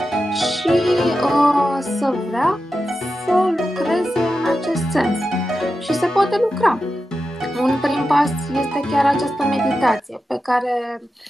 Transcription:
0.00 D#5 F#5
0.12 G#2 E5 G#5
0.40 E3 B3 E4 D#5 F#5
0.67 A2 E3 A3 C#4 C#5 E5
0.86 G#4 B4
0.98 B2 A3 C4 F#4 A4 C5
1.16 B4 D#5
1.28 E3 G#4 B4 E5
1.57 F#3 A4
1.85 G#3 B4
2.12 F#3 A4
2.43 E3
2.72 G#3 B3 E4 E5
2.88 F#5
3.01 B2
3.28 G#3 B3 E4 E5
3.58 F#3 D#5
3.76 C#5
3.85 A3 B3 D#4 A4
4.04 B4
4.16 B2 A4
4.45 F#3 B3 D#4 C#5
4.64 D#5
4.75 E2
5.04 G#3 B3 E4 F#5
5.22 G#5
5.31 F#2 F#5
5.49 D#5
5.60 F#3 A#3 E4 C#5
5.88 B2 D#5
6.21 F#3 B3 F#4
6.51 F#2
6.81 F#3 B3 F#4
7.11 E2
7.40 E3 B3 G#4 F#5
7.58 G#5
7.68 B2 A5
7.86 G#5
7.96 D#3 B3 A4 F#5
8.25 E2
8.55 E3 B3 G#4 G#5
8.71 B5
8.83 A2
9.13 E3 C#4 F#4 A5
9.41 G#2 G#5
9.59 E5
9.71 E3 B3 E4 F#5
9.87 D#5

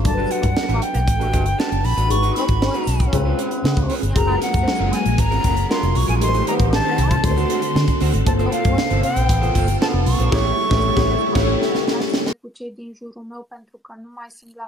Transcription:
0.04 G1 F#3 G3 D4 A4 A5, muted clean electric guitar stroke, kick, closed hi-hat
0.12 B4
0.17 G3 D4 F#4 B4
0.30 G3 D4 F#4 B4 F#5, closed hi-hat
0.43 G2, muted clean electric guitar stroke, kick, closed hi-hat
0.56 muted clean electric guitar stroke, snare
0.68 A1 G3 D4 F#4 B4, closed hi-hat
0.81 G5, muted clean electric guitar stroke, closed hi-hat
0.94 B1, muted clean electric guitar stroke, closed hi-hat
1.07 A1, muted clean electric guitar stroke, kick, closed hi-hat
1.20 G3 D4 F#4 B4, closed hi-hat
1.32 G1 G3 D4 F#4 B4, kick, closed hi-hat
1.45 muted clean electric guitar stroke, closed hi-hat
1.58 G3 D4 F#4 B4 A5, snare
1.71 F#1, muted clean electric guitar stroke, closed hi-hat
1.84 A#1 B5, muted clean electric guitar stroke, open hi-hat
1.97 A1 G3 D4 F#4 B4, closed hi-hat
2.09 G#1 G#3 D#4 F#4 B4 C#6, muted clean electric guitar stroke, closed hi-hat
2.23 G#3 D#4 F#4 B4, closed hi-hat
2.36 G#3 D#4 F#4 C#5 B5, snare, closed hi-hat
2.48 G#1, muted clean electric guitar stroke, kick, closed hi-hat
2.61 muted clean electric guitar stroke, snare
2.74 G#3 D#4 F#4 B4, closed hi-hat
2.87 B1, muted clean electric guitar stroke, snare, closed hi-hat
3.00 muted clean electric guitar stroke, kick, closed hi-hat
3.12 C#2 G#3 C#4 F4 B4, muted clean electric guitar stroke, kick, closed hi-hat
3.25 G#3 C#4 F4 B4
3.38 G#3 C#4 F4 B4, closed hi-hat
3.51 muted clean electric guitar stroke, closed hi-hat
3.64 C#3, muted clean electric guitar stroke, snare
3.77 C#2, muted clean electric guitar stroke, kick, closed hi-hat
3.89 G#3 C#4 F4 B4, open hi-hat
4.02 G1, muted clean electric guitar stroke, closed hi-hat
4.15 F#1 F#3 G#3 A#3 F#4 G#4 A#4 A#5, muted clean electric guitar stroke, kick, closed hi-hat
4.28 G#3 C#4 F4 A#4
4.41 G#3 C#4 F4 A#4 F#5, snare, closed hi-hat
4.54 F#2, muted clean electric guitar stroke, kick, closed hi-hat
4.67 muted clean electric guitar stroke, snare
4.79 F#1 G#3 C#4 F4 A#4
4.92 G#5, muted clean electric guitar stroke, snare, closed hi-hat
5.05 A#1, muted clean electric guitar stroke, closed hi-hat
5.18 G#1 A#5, muted clean electric guitar stroke, kick, closed hi-hat
5.31 G#3 C#4 F4 A#4, closed hi-hat
5.44 F#1 G#3 C#4 F4 A#4, kick, closed hi-hat
5.57 muted clean electric guitar stroke, closed hi-hat
5.69 G#3 C#4 F4 F#4 A#4 C6, snare
5.83 F1, muted clean electric guitar stroke, closed hi-hat
5.95 B1 C#6, muted clean electric guitar stroke, open hi-hat
6.08 A#1 G#3 C#4 F4 A#4 G#5, closed hi-hat
6.20 A1 D#3 A3 C4 D#4 G4 A4 A#4 C6, muted clean electric guitar stroke, closed hi-hat
6.28 C5
6.34 A3 D#4 G4 C5, closed hi-hat
6.47 A3 D#4 G4 D5 A#5, closed hi-hat
6.59 A1, kick, closed hi-hat
6.72 A5, muted clean electric guitar stroke, snare
6.85 A3 D#4 G4 C5
6.98 C2, muted clean electric guitar stroke, closed hi-hat
7.11 muted clean electric guitar stroke, kick, closed hi-hat
7.23 D2 D3 A3 D4 F#4 B4 C6, muted clean electric guitar stroke, kick, closed hi-hat
7.31 C5
7.37 A3 D4 F#4 C5, closed hi-hat
7.49 A3 D4 F#4 C5, closed hi-hat
7.62 muted clean electric guitar stroke, closed hi-hat
7.75 D3, muted clean electric guitar stroke, snare
7.88 muted clean electric guitar stroke, kick, closed hi-hat
8.00 D2 A3 D4 F#4 C5, open hi-hat
8.13 G#1, muted clean electric guitar stroke, closed hi-hat
8.25 G1 C3 A#3 F4 A4 C5 A5, muted clean electric guitar stroke, kick, closed hi-hat
8.39 A#3 F4 A4 C5, closed hi-hat
8.52 A#3 F4 A4 C5 F5, closed hi-hat
8.65 G2, muted clean electric guitar stroke, kick, closed hi-hat
8.78 muted clean electric guitar stroke, snare
8.90 G1 A#3 F4 A4 C5, closed hi-hat
9.03 G5, muted clean electric guitar stroke, closed hi-hat
9.16 A#1, muted clean electric guitar stroke, closed hi-hat
9.29 A1, muted clean electric guitar stroke, kick, closed hi-hat
9.41 A#3 F4 A4 C5, closed hi-hat
9.54 G1 A#3 F4 A4 C5, kick, closed hi-hat
9.68 muted clean electric guitar stroke, closed hi-hat
9.80 A#3 F4 A4 C5 A5, snare
9.93 F1, muted clean electric guitar stroke
10.06 B1 C#6, muted clean electric guitar stroke, open hi-hat
10.19 A#1 A#3 F4 A4 C5, closed hi-hat
10.31 A1 C#3 G3 A3 E4 G4 C#5, kick, snare, crash
10.69 A1 A3 E4 G4 C#5 E5, kick, snare
10.95 A1 A3 E4 G4 C#5, kick, snare
11.34 A1 A3 E4 G4 C#5, kick, snare, crash
11.62 snare
11.75 snare
11.88 snare
12.00 snare
12.14 snare
12.26 snare

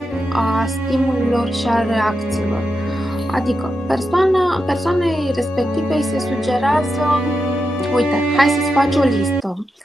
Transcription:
Already playing: B3 D4 F#4 D5
0.11 F2 C#4 C#5
0.65 C#4
1.19 G#3 B3
1.74 G#4
2.31 F2
2.87 C#4
3.44 B3
3.99 G#4
4.54 F#2 C#5
5.09 C#4
5.63 A3
6.18 F#4
6.71 F#2 B3 D5
7.26 D4
7.80 F#3 D4
8.34 F#4
8.87 F#2 C#4 C#5

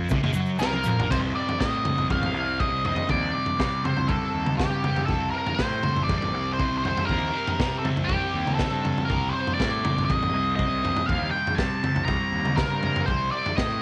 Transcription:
0.09 C2 C3, kick, mid tom, shaker
0.23 A#1 A#2, floor tom
0.33 F#2 F#3, shaker
0.46 shaker
0.59 C2 C3 A#4, snare, shaker
0.74 high tom
0.84 F2 F3, mid tom, shaker
0.98 A#1 A#2, floor tom
1.10 C2 C3 G3 C4 C5, kick, floor tom, crash
1.33 G3 C4 D5
1.49 floor tom
1.59 A2 C3 G3 C4 D#5, kick, snare
1.85 G3 C4, floor tom, mid tom
1.97 A1, floor tom
2.09 C3 G3 C4 F5, kick, floor tom
2.23 floor tom
2.34 C2
2.60 C3 G3 C4 D#5, kick
2.71 C2
2.85 G3 C4 D#5, floor tom
2.96 floor tom
3.08 D#2 C3 G3 C4 D5, kick, floor tom
3.33 G3 C4
3.46 floor tom
3.58 C3 G3 C4, kick, snare
3.83 G3 C4 C5, floor tom, mid tom
3.96 C2, floor tom
4.08 C3 G3 A4, kick, floor tom
4.12 C4
4.33 D#2
4.46 mid tom
4.57 C3 G3 G4, kick, snare, mid tom
4.61 C4
4.70 G2
4.83 G3 C4, floor tom, mid tom
4.96 floor tom
5.06 C2 C3 G3 A4, kick, floor tom
5.11 C4
5.30 C4 A#4
5.36 G3
5.47 floor tom
5.54 C5
5.58 A2 C3 G3 C4, kick, snare
5.83 G3 C4, floor tom, mid tom
5.96 A1, floor tom
6.04 D5
6.09 C3 G3 C4, kick, floor tom
6.22 floor tom
6.33 C2
6.53 C5
6.59 C3 G3 C4, kick
6.72 C2
6.78 C5
6.83 G3 C4, floor tom
6.97 floor tom
7.05 D#2 C3 A#4
7.09 G3 C4, kick, floor tom
7.33 G3 C4
7.47 floor tom
7.58 C3 G3 C4, kick, snare
7.79 C4 A4
7.85 G3, floor tom, mid tom
7.96 C2, floor tom
8.04 C3 G4
8.09 G3 C4, kick, floor tom
8.34 D#2
8.47 mid tom
8.54 C3 A4
8.59 G3 C4, kick, snare, mid tom
8.71 G2
8.82 G3 C4, floor tom, mid tom
8.98 floor tom
9.05 C3 G3 A#4
9.10 C2 C4, kick, floor tom
9.29 C5
9.34 G3 C4
9.47 floor tom
9.54 C3 D5
9.59 A2 G3 C4, kick, snare
9.83 G3 C4, floor tom, mid tom
9.96 A1, floor tom
10.05 C3 G3 D#5
10.09 C4, kick, floor tom
10.23 floor tom
10.33 C2
10.55 C3 G3 C4 D#5, kick
10.70 C2
10.83 G3 C4, floor tom
10.97 floor tom
11.06 D#2 C3 F5, kick, floor tom
11.10 G3 C4
11.31 C4 G5
11.36 G3
11.47 floor tom
11.55 C3 G3 A5, kick, snare
11.60 C4
11.82 G3 C4, floor tom, mid tom
11.95 C2, floor tom
12.05 C3 G3 A#5, kick, floor tom
12.09 C4
12.32 D#2
12.45 mid tom
12.56 C3 G3 A#4, kick, snare, mid tom
12.60 C4
12.68 G2
12.83 G3 C4, floor tom, mid tom
12.96 floor tom
13.06 C2 C3 G3 C4 C5, kick, floor tom
13.31 G3 C4 D5
13.46 floor tom
13.57 A2 C3 G3 C4 D#5, kick, snare

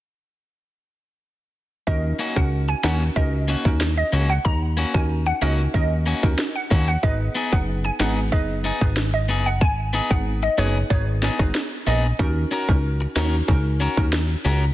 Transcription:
1.87 D#2 C#4 D#4 F#4 A#4 D#5, kick
2.19 A#3 C#4 F#4
2.36 C#2 C#4 D#4 F#4 A#4 F#5, kick
2.68 G#5, muted clean electric guitar stroke
2.83 D#2 A#3 C#4 D#4 F#4 A#4 F#5, snare
3.16 C#2 C#4 D#4 F#4 A#4 D#5, kick
3.48 A#3 C#4 F#4
3.65 D#2 C#4 D#4 F#4 A#4, kick
3.81 snare
3.98 D#5
4.12 C#2 A#3 C#4 F#4
4.30 F#5
4.45 D#2 A#5, kick
4.77 A#3 C#4 F#4
4.94 D#2 C#4 D#4 F#4 A#4 G#5, kick
5.26 F#5, muted clean electric guitar stroke
5.42 C#2 A#3 C#4 D#4 F#4 A#4 D#5
5.74 D#2 C#4 D#4 F#4 A#4 D#5, kick
6.06 A#3 C#4 F#4
6.23 D#2 C#4 D#4 F#4 A#4, kick
6.38 snare
6.56 F#5
6.70 D#2 A#3 C#4 F#4, kick
6.88 F#5
7.03 G#1 B3 D#4 G#4 B4 D#5, kick
7.35 B3 D#4 G#4
7.52 F#1 B3 D#4 G#4 B4 F#5, kick
7.85 G#5, muted clean electric guitar stroke
7.99 G#1 B3 D#4 G#4 B4 F#5, snare
8.32 F#1 B3 D#4 G#4 B4 D#5, kick
8.64 B3 D#4 G#4
8.81 G#1 B3 D#4 G#4 B4, kick
8.97 snare
9.14 D#5
9.29 F#1 B3 D#4 G#4
9.46 F#5
9.61 G#1 G#5, kick
9.93 B3 D#4 G#4
10.10 G#1 B3 D#4 G#4 B4 F#5, kick
10.43 D#5, muted clean electric guitar stroke
10.58 F#1 B3 D#4 G#4 B4 C#5
10.90 G#1 B3 D#4 G#4 B4 C#5, kick
11.22 B3 D#4 G#4, snare
11.39 G#1 B3 D#4 G#4 B4, kick, cross-stick
11.55 snare
11.87 A#1 B3 D#4 G#4 D#5
12.19 D#2 C#4 D#4 F#4 A#4, kick
12.51 C#4 F#4 A#4
12.68 C#2 C#4 D#4 F#4 A#4, kick
13.01 muted clean electric guitar stroke
13.16 D#2 C#4 D#4 F#4 A#4, snare
13.48 C#2 C#4 D#4 F#4 A#4, kick
13.80 C#4 F#4 A#4
13.97 D#2 C#4 D#4 F#4 A#4, kick
14.13 snare
14.45 C#2 C#4 F#4 A#4

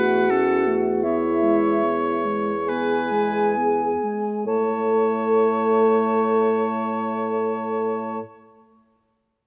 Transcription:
Already playing: E2 A3 F#4 B4 F#5
0.30 C#4 A4
0.67 A3
1.03 B3 E4 C#5 E5
1.43 G#3
1.84 B3
2.25 G#3
2.67 B3 G#4 B4 G#5
3.11 G#3
3.57 B3
4.04 G#3
4.46 A2 A3 A4 C#5 A5

